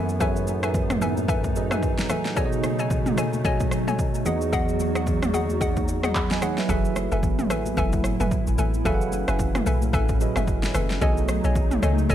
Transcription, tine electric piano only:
Already playing: F#3 F#4 G#4 A4 B4 E5
0.19 F#3 F#4 G#4 A4 B4 C#5
1.55 F#3 F#4 G#4 A4 B4 D#5
2.36 B3 F#4 G#4 A4 C#5 D5
2.45 D#5
4.25 E3 B3 F#4 G#4 D#5
6.16 F#5 B5
6.32 D#5 G#5
6.43 C#5 F#5
6.58 B4 E5
6.68 F#3 F#4 G#4 A4 B4 E5
8.84 F#3 F#4 G#4 A4 B4 F5
8.94 F#5
10.20 F#3 F#4 G#4 A4 B4 D#5
11.01 B3 F#4 G#4 A4 C#5 D#5

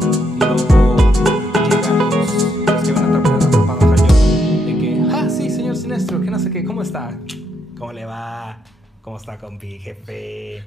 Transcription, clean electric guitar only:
0.42 B4 D#5
0.99 G#4 B4
1.27 G#4 B4
1.56 E4 G#4
1.72 E4 G#4
2.00 G#4 B4
2.12 A#4 C#5
2.69 B4 D#5
3.25 G#4 B4
3.54 G#4 B4
3.82 E4 G#4
3.98 E4 G#4
4.10 D#4

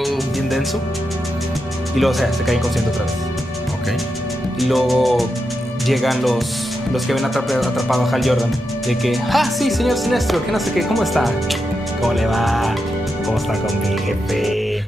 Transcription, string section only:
0.04 E2 B2 G3 A3 F#4 D5
4.88 D5
9.74 E2 G3 F#5

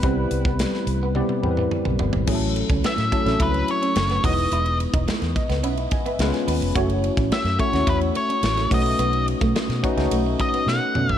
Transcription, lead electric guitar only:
2.86 E5
3.42 B4
3.71 C#5
4.25 D#5
7.33 E5
7.60 C#5
7.89 B4
8.17 C#5
8.74 D#5
10.41 D#5
10.68 F#5
11.13 E5

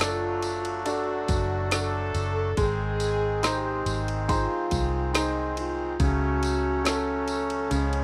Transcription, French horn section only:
0.01 F4
0.86 F#4
1.71 A4
2.58 G#4
3.43 G4
4.29 F4
5.15 D#4
5.58 F4
6.01 F#4
6.85 A4
7.71 C#4

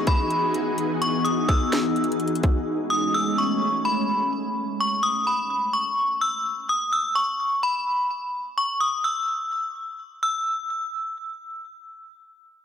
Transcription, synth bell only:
0.07 B5
1.02 C#6
1.25 D#6
1.48 E6
2.90 D#6
3.14 E6
3.38 C#6
3.85 B5
4.81 C#6
5.03 D#6
5.27 B5
5.73 C#6
6.21 E6
6.69 D#6
6.93 E6
7.15 C#6
7.63 B5
8.58 C#6
8.81 D#6
9.04 E6
10.23 E6

